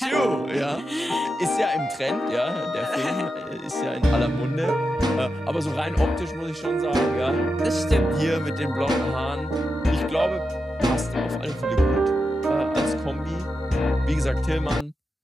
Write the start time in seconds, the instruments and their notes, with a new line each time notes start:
0.12 upright piano C3 D#4 G4 A#4 D6, clean electric guitar C3 A#3 D#4 G4, tonewheel organ E3 C4
0.16 tonewheel organ B3
0.45 tonewheel organ C4 D#4 A#4
1.10 clean electric guitar A#3 D#4 G4, harmonica A#5
1.41 clean electric guitar C3 A#3 D#4 G4, harmonica G5
1.78 harmonica F5
2.07 clean electric guitar C3 A#3 D#4 G4, harmonica D#5
3.06 clean electric guitar A#3 D#4 G4
3.71 clean electric guitar A#3 D#4 G4
4.02 upright bass C3, clean electric guitar C3 D#3 A#3 D4, upright piano D#3 A#3 D4, tonewheel organ D#3 A#4 D5, kick, crash
4.63 upright piano A4
4.68 upright piano A#4, closed hi-hat
4.99 upright bass G2, clean electric guitar D#3 A#3 D4, snare, closed hi-hat
5.64 snare, closed hi-hat
5.97 upright bass D#2, clean electric guitar C3 D#3 A#3 D4, kick, closed hi-hat
6.61 upright piano F4, closed hi-hat
6.93 upright bass F2, clean electric guitar A#3 D4, upright piano G4, snare, closed hi-hat
6.97 clean electric guitar D#3
7.26 clean electric guitar C3 D#3 A#3 D4, upright piano F4
7.58 upright piano D#4, closed hi-hat
7.90 upright bass G2, clean electric guitar C3 D#3 A#3 D4, upright piano D#3 A#3 D4, tonewheel organ C4 A#4, kick, closed hi-hat
8.56 closed hi-hat
8.87 upright bass D#2, clean electric guitar D#3 A#3 D4, snare, closed hi-hat
9.50 upright piano D#3 A#3 D4, snare, closed hi-hat
9.85 upright bass D2, clean electric guitar C3 D#3 A#3 D4, kick, closed hi-hat
10.15 upright piano D5
10.19 upright piano D#5
10.49 closed hi-hat
10.80 upright bass A#1, clean electric guitar D#3 A#3 D4, snare, closed hi-hat
11.14 clean electric guitar C3 D#3 A#3 D4
11.45 snare, closed hi-hat
11.63 upright piano C5
11.77 upright bass D#2, clean electric guitar C3 D#3 A#3 D4, upright piano G3 A#3 D4, tonewheel organ C4 A#4, kick, closed hi-hat
11.96 upright piano G4
12.43 upright piano D#4, closed hi-hat
12.75 upright bass D2, clean electric guitar D#3 A#3 D4, snare, closed hi-hat
13.39 closed hi-hat
13.71 upright bass C2, clean electric guitar C3 D#3 A#3 D4, kick, closed hi-hat
14.36 closed hi-hat
14.68 upright bass A#1, clean electric guitar D#3 A#3 D4, snare, closed hi-hat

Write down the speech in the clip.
two, ja. Ist ja im Trend, ja. Der Film äh, ist ja in aller Munde. Äh, aber so rein optisch muss ich schon sagen, ja, Das stimmt. hier mit den blonden Haaren. Ich glaube, passt auf alle Fälle gut äh, als Kombi. Wie gesagt, Tillmann